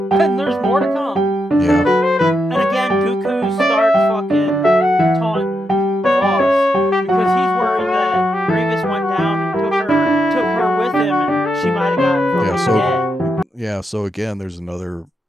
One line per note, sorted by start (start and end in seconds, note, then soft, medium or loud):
0.11 0.39 G3 medium
0.11 0.39 G4 medium
0.11 0.39 G5 loud
0.46 0.60 B3 medium
0.46 0.60 B4 medium
0.46 0.60 D5 medium
0.63 0.77 G3 medium
0.63 0.77 G4 medium
0.63 0.78 G5 medium
0.80 1.09 C#4 medium
0.80 1.09 C#5 medium
0.80 1.09 E5 medium
1.15 1.44 G3 medium
1.15 1.44 G4 medium
1.15 1.44 G5 medium
1.51 1.64 D3 medium
1.51 1.65 D4 medium
1.51 1.65 D5 medium
1.68 1.82 D3 medium
1.68 1.82 D4 medium
1.68 1.84 A4 medium
1.68 1.82 D5 medium
1.85 2.14 F#3 medium
1.85 2.14 F#4 medium
1.85 2.15 A4 medium
1.85 2.04 B4 loud
2.02 2.18 C5 loud
2.19 2.49 E3 medium
2.19 2.49 E4 medium
2.19 2.29 B4 loud
2.19 2.49 E5 medium
2.54 2.83 G3 medium
2.54 2.84 G4 medium
2.54 2.84 B4 medium
2.54 2.74 C#5 medium
2.72 3.07 D5 loud
2.90 3.18 G3 medium
2.90 3.18 G4 medium
2.90 3.18 G5 loud
3.24 3.39 B3 medium
3.24 3.39 B4 medium
3.24 3.39 D5 medium
3.42 3.56 G3 medium
3.42 3.56 G4 medium
3.42 3.57 G5 medium
3.59 3.88 C#4 medium
3.59 3.88 C#5 medium
3.59 3.80 D5 loud
3.59 3.88 E5 medium
3.78 4.12 E5 loud
3.94 4.23 G3 medium
3.94 4.23 G4 medium
3.94 4.23 G5 medium
4.30 4.44 D3 medium
4.30 4.44 D4 loud
4.30 4.44 D5 loud
4.47 4.61 D3 medium
4.47 4.61 D4 medium
4.47 4.62 D5 medium
4.64 4.93 F#3 medium
4.64 4.92 F#4 medium
4.64 4.93 A4 medium
4.64 4.83 E5 loud
4.81 5.16 F#5 medium
4.99 5.27 E3 medium
4.99 5.28 E4 medium
4.99 5.28 E5 medium
5.34 5.63 G3 medium
5.34 5.62 G4 medium
5.34 5.63 B4 medium
5.69 5.98 G3 medium
5.69 5.98 G4 medium
5.69 5.98 G5 medium
6.04 6.18 B3 medium
6.04 6.18 B4 medium
6.04 6.23 C#5 loud
6.04 6.18 D5 medium
6.21 6.36 G3 medium
6.21 6.36 G4 medium
6.21 6.40 D5 loud
6.21 6.36 G5 medium
6.39 6.68 C#4 medium
6.39 6.91 C#5 loud
6.39 6.68 C#5 medium
6.39 6.68 E5 medium
6.74 7.02 G3 medium
6.74 7.03 G4 medium
6.74 7.03 G5 medium
6.92 6.99 G4 loud
7.08 7.23 F#3 medium
7.08 7.23 F#4 medium
7.08 7.75 F#4 loud
7.08 7.23 F#5 medium
7.25 7.54 F#3 medium
7.25 7.54 F#4 medium
7.25 7.54 F#5 medium
7.61 7.75 A3 medium
7.61 7.75 A4 medium
7.61 7.75 C#5 medium
7.78 8.07 A3 medium
7.78 8.34 F#4 medium
7.78 8.07 A4 medium
7.78 8.07 C#5 medium
8.13 8.42 F#3 medium
8.13 8.42 F#4 medium
8.13 8.42 F#5 medium
8.33 8.51 G4 medium
8.48 8.77 E3 medium
8.48 8.77 E4 medium
8.48 8.86 A4 medium
8.48 8.77 E5 medium
8.83 9.12 G3 medium
8.83 9.12 G4 medium
8.83 9.04 G4 medium
8.83 9.12 B4 medium
9.02 9.21 F#4 medium
9.18 9.46 E3 medium
9.18 9.47 E4 medium
9.18 9.55 G4 medium
9.18 9.47 E5 medium
9.53 9.82 G3 medium
9.53 9.70 E4 medium
9.53 9.82 G4 medium
9.53 9.82 A#4 medium
9.71 9.79 G4 loud
9.88 10.02 D3 medium
9.88 10.03 D4 medium
9.88 10.61 E4 loud
9.88 10.03 D5 medium
10.06 10.34 D3 medium
10.06 10.34 D4 medium
10.06 10.34 D5 medium
10.41 10.55 F#3 medium
10.41 10.55 F#4 medium
10.41 10.55 A4 medium
10.59 10.87 F#3 medium
10.59 10.87 F#4 medium
10.59 10.93 F#4 loud
10.59 10.87 A4 medium
10.93 11.21 D3 medium
10.93 11.22 D4 medium
10.93 11.01 G4 medium
10.93 11.22 D5 medium
11.10 11.30 F#4 loud
11.28 11.56 D3 medium
11.28 11.56 D4 medium
11.28 11.47 G4 medium
11.28 11.56 D5 medium
11.45 11.79 A4 loud
11.63 11.91 F3 medium
11.63 11.91 F4 medium
11.63 11.92 A4 medium
11.80 11.96 B4 loud
11.97 12.26 C#3 medium
11.97 12.26 C#4 medium
11.97 12.16 C5 loud
11.97 12.26 C#5 medium
12.15 12.52 B4 loud
12.32 12.61 F3 medium
12.32 12.61 F4 medium
12.32 12.61 G#4 medium
12.51 12.69 G4 loud
12.66 12.81 C3 medium
12.66 12.81 C4 medium
12.66 13.10 F#4 medium
12.66 12.81 C5 medium
12.85 13.13 C3 medium
12.85 13.13 C4 medium
12.85 13.14 C5 medium
13.20 13.34 E3 medium
13.20 13.34 E4 medium
13.20 13.34 G4 medium
13.37 13.43 E3 medium
13.37 13.43 G3 medium
13.37 13.43 E4 medium
13.37 13.43 F#4 loud